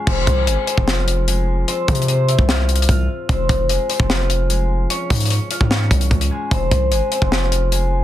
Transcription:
Already playing: harp G#3 C#4 F4 G#4 C#5 F5
0.07 808-style bass F1, harp C4 C5, kick, crash
0.27 808-style bass C2, kick, closed hi-hat
0.47 808-style bass G#1, harp G#3 G#4, closed hi-hat
0.67 harp C4 C5, closed hi-hat
0.78 808-style bass F1, kick
0.88 harp F3 F4, snare
1.08 closed hi-hat
1.28 harp G#3 G#4, closed hi-hat
1.68 harp C4 C5, closed hi-hat
1.88 808-style bass C3, kick, closed hi-hat
1.95 closed hi-hat
2.02 closed hi-hat
2.08 harp C4 C5, closed hi-hat
2.29 harp E4 E5, closed hi-hat
2.39 808-style bass C2, kick
2.48 harp F4 F5, snare
2.69 closed hi-hat
2.76 closed hi-hat
2.82 closed hi-hat
2.89 808-style bass C2, harp F4 F5, kick, closed hi-hat
3.29 808-style bass F1, harp C4 C5, kick, closed hi-hat
3.49 808-style bass F1, kick, closed hi-hat
3.69 harp G#3 G#4, closed hi-hat
3.90 harp C4 C5, closed hi-hat
4.00 808-style bass F1, kick
4.10 harp F3 F4, snare
4.30 closed hi-hat
4.50 harp G#3 G#4, closed hi-hat
4.90 harp C#4 C#5, closed hi-hat
5.10 808-style bass G#2, kick, closed hi-hat, open hi-hat
5.15 closed hi-hat
5.20 closed hi-hat
5.25 closed hi-hat
5.30 harp C#4 C#5, closed hi-hat
5.51 harp F4 F5, closed hi-hat
5.61 808-style bass G#2, kick
5.70 harp C#4 C#5, snare
5.91 808-style bass C2, kick, closed hi-hat
6.01 closed hi-hat
6.11 808-style bass C#2, kick, closed hi-hat
6.21 closed hi-hat
6.31 harp G#3 G#4
6.51 808-style bass F1, harp C4 C5, kick, closed hi-hat
6.71 808-style bass C2, kick, closed hi-hat
6.92 808-style bass G#1, harp G#3 G#4, closed hi-hat
7.11 harp C4 C5, closed hi-hat
7.22 808-style bass F1, kick
7.32 harp F3 F4, snare
7.52 closed hi-hat
7.72 harp G#3 G#4, closed hi-hat

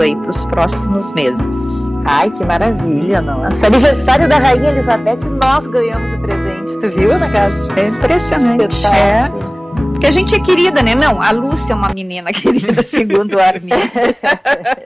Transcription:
Already playing: tine electric piano A3 B3 C#4 E4 G#4, analog synth pad A3 G#5 B5 E6
0.00 clean electric guitar A3 F#4, cajon slap
0.22 clean electric guitar B3 G#4, cajon slap
0.35 fingered electric bass B1, cajon bass
0.72 cajon slap
0.92 cajon slap
1.04 cajon slap
1.26 cajon slap
1.35 tine electric piano A3 B3
1.39 fingered electric bass B1, tine electric piano C#4 E4, analog synth pad F#5, cajon bass
1.44 tine electric piano F#4
1.61 cajon slap
1.74 cajon slap
1.96 cajon slap
2.11 cajon slap
2.31 cajon slap
2.43 fingered electric bass F#1, clean electric guitar G#3 E4, cajon bass
2.65 clean electric guitar A3 F#4, cajon slap
2.79 cajon bass
3.00 clean electric guitar B3 G#4, cajon slap
3.14 fingered electric bass A1, clean electric guitar C#4 A4, cajon bass
3.35 clean electric guitar D#4 B4
3.47 fingered electric bass C#2, tine electric piano G#3 B3 D#4 E4, analog synth pad B4 F#5 D#6, cajon slap
3.51 tine electric piano F#4, cajon slap
3.70 cajon slap
3.83 cajon bass
4.05 cajon slap
4.14 tine electric piano E3 B3, analog synth pad E4 B4 C#6 D#6
4.19 fingered electric bass C#2, tine electric piano C#4 D#5, muted trumpet B4, cajon bass
4.23 tine electric piano G#4
4.41 cajon slap
4.53 muted trumpet G#4, cajon slap
4.75 cajon slap
4.91 cajon slap
5.10 cajon slap
5.22 fingered electric bass G#1, cajon bass
5.46 cajon slap
5.58 cajon slap
5.80 cajon slap
5.93 fingered electric bass B1, muted trumpet G#4, cajon bass
6.30 muted trumpet E4, cajon slap
6.50 cajon slap
6.63 cajon slap
6.84 cajon slap
6.95 fingered electric bass C#2, tine electric piano E3 B3, analog synth pad B5, cajon bass
6.99 tine electric piano C#4 D#5, muted trumpet E4
7.04 tine electric piano G#4
7.20 cajon slap
7.54 cajon slap
7.70 muted trumpet F#4, cajon slap
7.89 muted trumpet F#4, cajon slap
8.01 fingered electric bass G#1, muted trumpet G#4, tine electric piano G#5, cajon bass
8.25 cajon slap
8.37 tine electric piano F#5, cajon slap
8.59 cajon slap
8.72 fingered electric bass B1, cajon bass
9.08 tine electric piano E5, cajon slap
9.28 cajon slap
9.41 cajon bass
9.63 cajon slap
9.72 tine electric piano E3 A3, analog synth pad E6
9.76 fingered electric bass C#2, analog synth pad A3 G#5, tine electric piano B3 C#4, cajon bass
9.81 tine electric piano G#4
9.99 cajon slap
10.11 cajon slap
10.34 cajon slap
10.49 cajon slap
10.68 cajon slap
10.80 fingered electric bass G#1, cajon bass
11.04 cajon slap
11.16 cajon slap
11.38 cajon slap
11.51 fingered electric bass B1, cajon bass
11.89 cajon slap

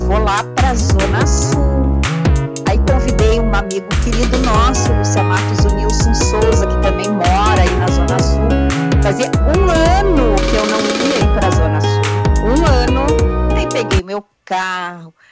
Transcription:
Already playing: 808-style bass B1, grand piano B2 B3 D#4 F#4
0.17 808-style bass A#1
0.37 closed hi-hat
0.58 808-style bass B1, kick, clap
0.69 closed hi-hat
0.79 808-style bass F#2, closed hi-hat
0.90 808-style bass B1, kick, closed hi-hat
0.99 grand piano B2 B3 D#4 G#4, clap, closed hi-hat
1.11 808-style bass B2
1.20 808-style bass C#2, grand piano C#3 C#4 E4 G#4, kick, closed hi-hat
1.42 808-style bass C#3, closed hi-hat
1.51 808-style bass C#2, grand piano C#3 C#4 E4 G#4, kick, closed hi-hat
2.04 808-style bass E3, clap, closed hi-hat
2.24 grand piano C#3 C#4 E4 A#4, 808-style bass C#3, kick
2.36 closed hi-hat
2.56 closed hi-hat
2.67 808-style bass C#2, kick, closed hi-hat
2.86 808-style bass F#1, grand piano F#3 F#4 A#4 C#5, kick, closed hi-hat
3.08 808-style bass F#1, closed hi-hat
3.18 808-style bass F#1, grand piano F#3 F#4 A#4 E5, kick, closed hi-hat
3.71 closed hi-hat
3.92 808-style bass F#1, kick, clap
4.02 closed hi-hat
4.12 snare, closed hi-hat
4.23 808-style bass A#1, snare, closed hi-hat
4.32 grand piano F#3 F#4 A#4 C#5, snare, open hi-hat
4.39 808-style bass F#1
4.44 snare
4.53 808-style bass G#1, grand piano G#3 G#4 B4 D#5, woodwind section G#3 B3 D#4, nylon-string guitar G#4, soft synth lead G#5, kick, closed hi-hat
4.75 808-style bass G#2, nylon-string guitar F#4, closed hi-hat
4.84 808-style bass G#2, grand piano G#3 G#4 B4 D#5, kick, closed hi-hat
5.17 nylon-string guitar G#4, soft synth lead A#5
5.38 clap, closed hi-hat
5.57 808-style bass G#1, grand piano G#3 G#4 B4 D#5, kick
5.69 closed hi-hat
5.90 closed hi-hat
6.00 808-style bass G#1, soft synth lead G#5, kick, closed hi-hat
6.20 808-style bass B1, grand piano B2 B3 D#4 F#4, woodwind section F#3, nylon-string guitar B4, soft synth lead D#5, kick, closed hi-hat
6.42 808-style bass B1, nylon-string guitar A#4, closed hi-hat
6.51 808-style bass B1, grand piano B2 B3 D#4 F#4, kick, closed hi-hat
6.83 808-style bass A#1, nylon-string guitar G#4
7.04 closed hi-hat
7.25 808-style bass B1, kick, clap
7.36 closed hi-hat
7.46 808-style bass F#2, nylon-string guitar F#4, closed hi-hat
7.56 808-style bass B1, kick, closed hi-hat
7.66 grand piano B2 B3 D#4 G#4, cross-stick, clap, closed hi-hat
7.77 808-style bass B2
7.86 808-style bass C#2, grand piano C#3 C#4 E4 G#4, woodwind section C#3 C#4 E4 G#4, nylon-string guitar C#4, soft synth lead E5, kick, closed hi-hat
8.08 808-style bass C#3, nylon-string guitar B3, closed hi-hat
8.18 808-style bass C#2, grand piano C#3 C#4 E4 G#4, kick, closed hi-hat
8.49 nylon-string guitar C#4, soft synth lead F#5
8.71 808-style bass E3, clap, closed hi-hat
8.91 grand piano C#3 C#4 E4 A#4, 808-style bass C#3, kick
9.02 closed hi-hat
9.23 closed hi-hat
9.33 808-style bass C#2, soft synth lead E5, kick, closed hi-hat
9.53 808-style bass F#1, grand piano F#3 F#4 A#4 C#5, woodwind section F#3 A#3, nylon-string guitar F#4, soft synth lead C#5, kick, closed hi-hat
9.75 808-style bass F#1, nylon-string guitar E4, closed hi-hat
9.84 808-style bass F#1, grand piano F#3 F#4 A#4 E5, kick, closed hi-hat
10.17 nylon-string guitar D#4
10.37 snare, closed hi-hat
10.43 snare
10.48 snare
10.53 snare
10.58 snare
10.64 snare
10.69 snare, closed hi-hat
10.74 snare
10.79 nylon-string guitar C#4, snare, closed hi-hat
10.84 snare
10.90 snare, closed hi-hat
10.95 grand piano F#3, snare
11.00 grand piano F#4 A#4 C#5, snare, open hi-hat
11.05 snare
11.10 snare
11.16 grand piano G#3, snare
11.21 808-style bass G#1, woodwind section G#3 B3 D#4, grand piano G#4 B4 D#5, nylon-string guitar G#4, soft synth lead G#5, kick, closed hi-hat
11.42 808-style bass G#2, nylon-string guitar F#4, closed hi-hat
11.51 808-style bass G#2, grand piano G#3 G#4 B4 D#5, kick, closed hi-hat
11.84 nylon-string guitar G#4, soft synth lead A#5
12.04 clap, closed hi-hat
12.24 808-style bass G#1, grand piano G#3 G#4 B4 D#5, kick
12.36 closed hi-hat
12.56 closed hi-hat
12.67 808-style bass G#1, soft synth lead G#5, kick, closed hi-hat
12.86 808-style bass B1, grand piano B2 B3 D#4 F#4, woodwind section F#3, nylon-string guitar B4, soft synth lead D#5, kick, closed hi-hat
13.08 808-style bass B1, nylon-string guitar A#4, closed hi-hat
13.18 808-style bass B1, grand piano B2 B3 D#4 F#4, kick, closed hi-hat
13.50 808-style bass A#1, nylon-string guitar G#4
13.71 closed hi-hat
13.92 808-style bass B1, kick, clap

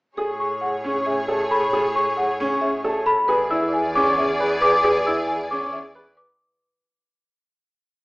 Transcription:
0.17 double bass A2, string section G#4 C#5, french horn G#4, grand piano G#4, marimba A4
0.39 french horn G#4, celesta C#6
0.61 french horn G#4, marimba F#5
0.83 grand piano C#4, french horn G#4
1.05 french horn G#4, marimba E5
1.27 french horn G#4, grand piano A4
1.50 french horn G#4, marimba A4, celesta B5
1.72 french horn G#4, grand piano G#4, marimba A4
1.94 french horn G#4, celesta C#6
2.17 french horn G#4, marimba F#5
2.39 grand piano C#4, french horn G#4
2.61 french horn G#4, marimba E5
2.84 french horn G#4, grand piano A4
3.06 marimba A4, celesta B5
3.28 double bass E2, french horn G#4, string section G#4 D5, grand piano G#4, marimba B4
3.51 grand piano E4, french horn G#4, celesta E6
3.73 french horn G#4, marimba G#5
3.94 grand piano C#4, french horn G#4, celesta D6
4.18 french horn G#4, marimba E5
4.40 french horn G#4, grand piano B4
4.61 french horn G#4, marimba B4, celesta D6
4.84 french horn G#4, grand piano G#4, marimba B4
5.06 grand piano E4, french horn G#4, celesta E6
5.28 french horn G#4, marimba G#5
5.50 grand piano C#4, french horn G#4, celesta D6
5.73 french horn G#4, marimba E5
5.95 french horn G#4, grand piano B4
6.17 marimba B4, celesta D6

